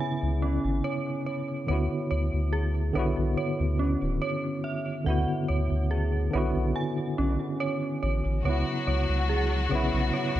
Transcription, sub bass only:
0.23 0.59 C#2 medium
0.65 0.82 G#1 medium
1.69 1.89 D2 loud
2.11 2.31 D2 medium
2.34 2.92 D2 medium
2.96 3.15 B1 medium
3.18 3.36 B1 medium
3.60 3.97 D2 medium
4.02 4.20 D1 medium
5.06 5.26 D2 loud
5.50 5.69 D2 medium
5.71 6.30 D2 medium
6.35 6.54 B1 loud
6.56 6.74 B1 medium
7.19 7.38 B1 medium
8.03 8.22 A1 loud
8.25 8.43 A1 loud
8.45 8.65 C#2 loud
8.87 9.07 C#2 medium
9.09 9.68 C#2 medium
9.72 9.91 B1 medium
9.94 10.12 B1 medium
10.35 10.40 C#2 medium

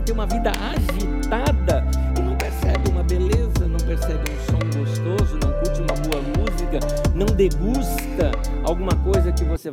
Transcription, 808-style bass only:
0.00 0.73 F1 loud
0.76 1.43 F1 loud
1.46 1.69 C2 loud
1.70 2.59 C2 loud
2.62 2.85 C2 loud
2.86 3.30 C2 loud
3.32 3.55 A1 loud
3.56 4.45 A1 loud
4.48 5.16 A2 loud
5.19 5.41 D1 loud
5.42 6.31 D1 loud
6.34 7.02 D1 loud
7.05 7.27 F1 loud
7.28 8.17 F1 loud
8.21 8.88 F1 loud
8.91 9.13 C2 loud
9.14 9.56 C2 loud

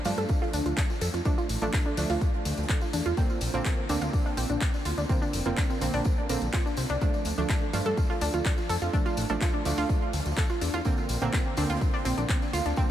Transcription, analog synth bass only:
0.05 0.13 G2 medium
0.18 0.25 G2 medium
0.53 0.61 D2 loud
0.66 0.73 D2 medium
1.01 1.09 F2 medium
1.14 1.21 F2 medium
1.49 1.57 A1 medium
1.62 1.69 A1 medium
1.97 2.05 D2 loud
2.10 2.17 D2 medium
2.45 2.53 D2 medium
2.58 2.65 D2 medium
2.93 3.01 E2 medium
3.06 3.13 E2 medium
3.41 3.49 A#1 medium
3.54 3.61 A#1 medium
3.89 3.97 D2 medium
4.02 4.09 D2 medium
4.37 4.45 A#1 loud
4.50 4.57 A#1 medium
4.85 4.93 D2 medium
4.98 5.05 D2 medium
5.33 5.41 F1 medium
5.46 5.53 F1 medium
5.81 5.89 A#1 medium
5.94 6.01 A#1 medium
6.29 6.37 A#1 medium
6.42 6.49 A#1 medium
6.77 6.85 C2 medium
6.90 6.97 C2 medium
7.25 7.33 D2 medium
7.38 7.45 D2 medium
7.73 7.81 G2 loud
7.86 7.93 G2 medium
8.21 8.29 D2 medium
8.34 8.41 D2 medium
8.69 8.77 F2 medium
8.82 8.89 F2 medium
9.17 9.25 A1 medium
9.30 9.37 A1 medium
9.65 9.73 D2 medium
9.78 9.85 D2 medium
10.13 10.21 D2 loud
10.26 10.33 D2 medium
10.61 10.69 E2 medium
10.74 10.81 E2 medium
11.09 11.17 A#1 medium
11.22 11.29 A#1 medium
11.57 11.65 D2 medium
11.70 11.77 D2 medium
12.05 12.13 A#1 medium
12.18 12.25 A#1 medium
12.53 12.61 D2 medium
12.66 12.73 D2 medium

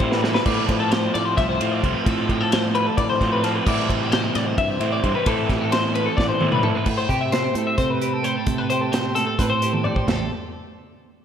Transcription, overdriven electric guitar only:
0.00 0.22 C3 medium
0.00 0.22 E3 medium
0.00 0.22 G3 medium
0.00 0.23 C4 medium
0.00 0.21 E4 medium
0.22 0.45 C3 medium
0.22 0.45 E3 medium
0.22 0.45 G3 medium
0.22 0.47 C4 medium
0.22 0.44 E4 medium
0.46 1.59 A2 medium
0.46 1.59 F3 medium
0.46 1.60 A3 medium
0.46 1.61 C4 medium
0.46 1.59 F4 loud
1.60 1.82 A2 medium
1.60 1.83 F3 medium
1.60 1.83 A3 medium
1.60 1.84 C4 medium
1.60 1.82 F4 medium
1.83 2.05 A2 medium
1.83 2.05 F3 medium
1.83 2.05 A3 medium
1.83 2.08 C4 loud
1.83 2.06 F4 medium
2.07 3.19 A2 loud
2.07 3.20 F3 loud
2.07 3.20 A3 medium
2.07 3.22 C4 loud
2.07 3.20 F4 loud
3.21 3.42 A2 medium
3.21 3.43 F3 medium
3.21 3.43 A3 medium
3.21 3.44 C4 medium
3.21 3.43 F4 medium
3.44 3.66 A2 medium
3.44 3.66 F3 medium
3.44 3.66 A3 medium
3.44 3.68 C4 medium
3.44 3.65 F4 medium
3.67 4.80 C3 medium
3.67 4.82 E3 medium
3.67 4.81 G3 loud
3.67 4.80 C4 medium
3.67 4.80 E4 loud
4.80 5.02 C3 medium
4.80 5.04 E3 medium
4.80 5.04 G3 medium
4.80 5.05 C4 medium
4.80 5.05 E4 loud
5.04 5.25 C3 medium
5.04 5.27 E3 medium
5.04 5.27 G3 medium
5.04 5.27 C4 medium
5.04 5.28 E4 medium
5.26 6.39 A2 medium
5.26 6.40 E3 loud
5.26 6.40 A3 loud
5.26 6.40 C4 medium
5.26 6.40 E4 loud
6.40 6.62 A2 medium
6.40 6.63 E3 medium
6.40 6.63 A3 medium
6.40 6.62 C4 medium
6.40 6.62 E4 medium
6.63 6.86 A2 medium
6.63 6.86 E3 medium
6.63 6.85 A3 medium
6.63 6.85 C4 medium
6.63 6.85 E4 medium

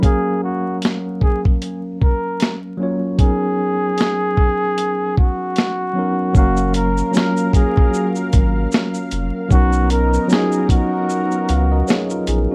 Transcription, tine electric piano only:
0.00 1.16 F#3 medium
0.00 1.17 A#3 medium
0.00 1.17 C#4 medium
0.04 1.19 A#4 medium
0.04 1.18 F5 medium
2.77 3.08 F#3 medium
2.77 3.09 A#3 medium
2.77 3.10 C#4 medium
2.81 3.11 F4 medium
2.81 3.11 C#5 medium
3.17 4.33 F#3 medium
3.17 4.33 B3 medium
3.17 4.34 C#4 medium
3.22 4.35 D#4 medium
3.22 4.35 A#4 medium
5.93 6.24 F#3 medium
5.93 6.25 B3 medium
5.93 6.26 C#4 medium
5.93 6.26 D#4 medium
5.99 6.27 A#4 medium
6.33 6.93 F#3 medium
6.33 6.94 A#3 medium
6.33 6.95 C#4 medium
6.37 6.96 A#4 medium
6.37 6.95 F5 medium
7.11 8.27 F#3 medium
7.11 8.28 A#3 medium
7.11 8.28 C#4 medium
7.16 8.29 F4 medium
7.16 8.30 A#4 medium
9.49 10.09 F#3 medium
9.49 10.10 B3 medium
9.49 10.11 C#4 medium
9.53 10.11 D#4 medium
9.53 10.12 A#4 medium
10.28 11.43 F#3 medium
10.28 11.44 B3 medium
10.28 11.44 C#4 medium
10.32 11.45 D#4 medium
10.32 10.39 F4 medium
10.40 11.49 F#4 medium
11.50 11.71 B4 soft
11.50 11.70 F5 medium
11.72 11.87 A#4 medium
11.72 11.87 D#5 medium
11.88 12.10 G#4 medium
11.88 12.09 C#5 medium
12.11 12.27 F4 medium
12.11 12.27 A#4 medium
12.28 12.49 D#4 medium
12.28 12.49 G#4 medium

